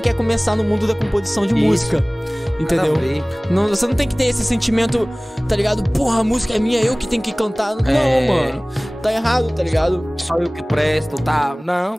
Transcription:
<<
  \new Staff \with { instrumentName = "Lead electric guitar" } { \time 4/4 \key b \major \tempo 4 = 62 ais'4 ais'2 cis''4 | r1 | r1 | }
  \new Staff \with { instrumentName = "Analog polysynth" } { \time 4/4 \key b \major <cis' e' gis' ais'>2. <cis' e' gis' ais'>4 | <b dis' fis' ais'>2. <cis' dis' fis' gis'>4 | <cis' dis' fis' gis'>2. <e cis' gis' ais'>4 | }
  \new Staff \with { instrumentName = "Clean electric guitar" } { \time 4/4 \key b \major r1 | <b fis' ais'>8 r8 <b fis' ais'>16 r8. <b fis' ais'>8 r16 <b fis' ais'>16 r8 <cis' dis' gis'>8~ | <cis' dis' gis'>8. r16 <cis' dis' gis'>16 r8. <cis' dis' gis'>8 r16 <cis' dis' gis'>16 r8 <ais cis' gis'>8 | }
  \new Staff \with { instrumentName = "Fingered electric bass" } { \clef bass \time 4/4 \key b \major fis,,4. ais,,4. e,,8 fis,,8 | gis,,4. b,,2 r8 | b,,4. dis,4. gis,,8 ais,,8 | }
  \new DrumStaff \with { instrumentName = "Drums" } \drummode { \time 4/4 <hh bd>16 hh16 hh16 hh16 <hh sn>16 hh16 hh16 hh16 <hh bd>8 <hh bd>16 hh16 <hh sn>16 hh16 hh16 hh16 | <hh bd>8 hh16 hh16 <hh sn>8 hh16 hh16 <hh bd>8 hh16 hh16 <hh sn>16 hh16 hh16 hh16 | <hh bd>8 hh16 hh16 <hh sn>8 hh16 hh16 <hh bd>8 hh16 hh16 <hh sn>16 hh16 hh16 hh16 | }
>>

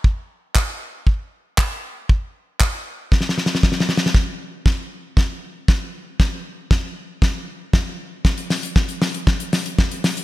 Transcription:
\new DrumStaff \with { instrumentName = "Drums" } \drummode { \time 4/4 \tempo 4 = 117 bd4 <hc bd>4 bd4 <hc bd>4 | bd4 <hc bd>4 \tuplet 3/2 { <bd sn>16 sn16 sn16 sn16 sn16 sn16 <bd sn>16 sn16 sn16 sn16 sn16 sn16 } | <bd sn>4 <bd sn>4 <bd sn>4 <bd sn>4 | <bd sn>4 <bd sn>4 <bd sn>4 <bd sn>4 |
<bd sn>16 hh16 <hho sn>16 hh16 <bd sn>16 hh16 <hho sn>16 hh16 <bd sn>16 hh16 <hho sn>16 hh16 <bd sn>16 hh16 <hho sn>16 hh16 | }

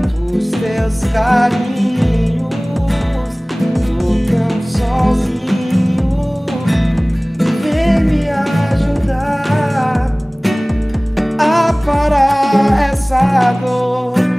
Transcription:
\new DrumStaff \with { instrumentName = "Drums" } \drummode { \time 4/4 \tempo 4 = 121 <hh bd>16 hh16 hh16 hh16 <hh sn>16 hh16 <hh bd>16 hh16 <hh bd>16 hh16 hh16 hh16 <hc hh sn>16 hh16 hho16 hh16 | <hh bd>16 hh16 hh16 hh16 <hh sn>16 hh16 <hh bd>16 hh16 <hh bd>16 hh16 hh16 hh16 <hc hh sn>16 hh16 <hho bd>16 hh16 | <cymc hh bd>16 hh16 hh16 hh16 <hh sn>16 hh16 <hh bd>16 hh16 <hh bd>16 hh16 hh16 hh16 <hc hh sn>16 hh16 hho16 hh16 | <hh bd>16 hh16 hh16 hh16 <hh sn>16 hh16 <hh bd>16 hh16 <hh bd>16 hh16 hh16 hh16 <hc hh sn>16 hh16 <hho bd>16 hh16 |
<hh bd>16 hh16 hh16 hh16 <hh sn>16 hh16 <hh bd>16 hh16 <hh bd>16 hh16 hh16 hh16 <hc hh sn>16 hh16 hho16 hh16 | <hh bd>16 hh16 hh16 hh16 <hh sn>16 hh16 <hh bd>16 hh16 <hh bd>16 hh16 hh16 hh16 <hc hh sn>16 hh16 <hho bd>16 hh16 | <hh bd>16 hh16 hh16 hh16 <hh sn>16 hh16 <hh bd>16 hh16 <hh bd>16 hh16 hh16 hh16 <hc hh sn>16 hh16 hho16 hh16 | }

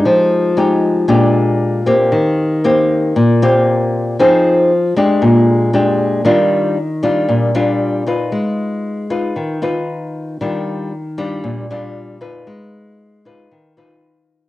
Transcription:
\new Staff \with { instrumentName = "Nylon-string guitar" } { \time 4/4 \key ees \major \tempo 4 = 116 << { <aes ees' g'>4 <aes ees' g'>4 <aes d' g'>4. <bes c' g'>8~ | <bes c' g'>4 <bes c' g'>4 r8 <bes c' g'>4. | <c' ees' aes'>4 r8 <aes d' g'>4. <aes d' g'>4 | <g d' f'>4 r8 <g d' f'>4 <g d' f'>4 <ees' f' ces''>8~ |
<ees' f' ces''>4. <ees' f' ces''>4 <ees' f' ces''>4. | <g d' f'>4 r8 <g d' f'>4 <g d' f'>4 <ees' f' ces''>8~ | <ees' f' ces''>4. <ees' f' ces''>4 <ees' f' ces''>4. | } \\ { f2 bes,2 | ees2 bes,2 | f2 bes,2 | ees2 bes,2 |
aes2 ees2 | ees2 bes,2 | aes2 ees2 | } >> }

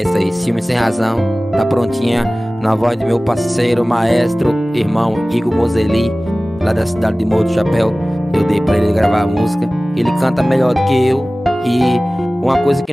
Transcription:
\new Staff \with { instrumentName = "Nylon-string guitar" } { \time 6/8 \key f \major \tempo 4. = 56 << { <c' a'>4 <f' d''>8 <e' c''>8 <g' e''>4 | <a' f''>4 <g' e''>8 <f' d''>4 <e' c''>8 | <d' a'>4 <d' bes'>8 <cis' a'>8 <e' cis''>4 | <f' d''>4 <e' c''>8 <d' bes'>4 <c' a'>8 |
\key g \phrygian <f' d''>8 <aes' f''>8 <d'' aes''>4 <d'' bes''>8 <c'' aes''>8 | <b' g''>4 <aes' f''>8 <b' g''>4 <aes' f''>8 | } \\ { f8 a8 <a c'>8 g,8 bes8 <bes c'>8 | a,8 c'8 a8 f8 a8 f8 | d8 f8 <f a>8 e,8 g8 <g a>8 | f,8 a8 f8 d8 f8 d8 |
f,8 d'8 f8 d8 f8 d8 | g,8 b8 f'8 f8 f'8 f8 | } >> }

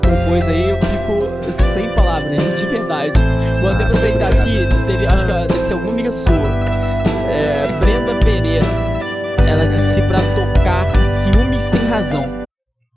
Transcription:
<<
  \new Staff \with { instrumentName = "Lead electric guitar" } { \time 4/4 \key f \lydian \tempo 4 = 77 f''8 e''4 r8 d''2 | c''4 c''2~ c''8 r8 | e''8 e''4. d''8 d''8 e''8 d''8~ | d''8 d''4 e''8 d''8 d''4 f''8 | }
  \new Staff \with { instrumentName = "Grand piano" } { \time 4/4 \key f \lydian <c' f' g' c''>4 <c' f' g' c''>8 <c' f' g' c''>8 <c' f' g' b'>4 <c' f' g' c''>4 | <c' e' a' c''>4 <c' e' a' c''>8 <c' e' a' c''>8 <c' e' a' c''>4 <c' e' a' c''>4 | <b e' g' b'>4 <b e' g' a'>8 <b e' g' b'>8 <b e' g' b'>4 <b e' g' d''>4 | <b d' g' b'>4 <b d' g' b'>8 <b d' g' b'>8 <b d' g' b'>4 <b d' g' b'>4 | }
  \new Staff \with { instrumentName = "Grand piano" } { \clef bass \time 4/4 \key f \lydian c4. r2 r8 | <a, e>4. r2 r8 | <g, g>4. r2 r8 | <g, d>4. r2 r8 | }
  \new Staff \with { instrumentName = "Steel-string acoustic guitar" } { \time 4/4 \key f \lydian <f c' f' g'>2 <f c' f' g'>4 <f c' f' g'>4 | <a, e c' e' a'>4. <c' e' a'>8 <e c' e' a'>4 <e c' e' a'>4 | <g b e' g'>2 <g b e' g'>4 <g b e' g'>4 | <g, d g b d' g'>4. <g b d' g'>8 <g b d' g'>4 <g b d' g'>4 | }
  \new Staff \with { instrumentName = "Fingered electric bass" } { \clef bass \time 4/4 \key f \lydian f,,2~ f,,8 g,,4 r8 | a,,8. a,,8. g,,8 a,,2 | g,,2~ g,,8 a,,4 r8 | g,,8. g,,8. f,,8 g,,2 | }
  \new DrumStaff \with { instrumentName = "Drums" } \drummode { \time 4/4 <cymc bd>8 hh8 <hh sn>8 hh16 sn16 <hh bd>8 <hh bd>8 <hh sn>8 hh8 | <hh bd>8 hh8 <hh sn>8 <hh bd>16 sn16 <hh bd>8 <hh bd>8 <hh sn>8 hh8 | <hh bd>8 hh8 <hh sn>8 hh16 sn16 <hh bd>8 <hh bd>8 <hh sn>8 hh8 | <hh bd>8 hh8 <hh sn>8 <hh bd>8 <hh bd>8 <hh bd>8 <hh sn>8 hh8 | }
>>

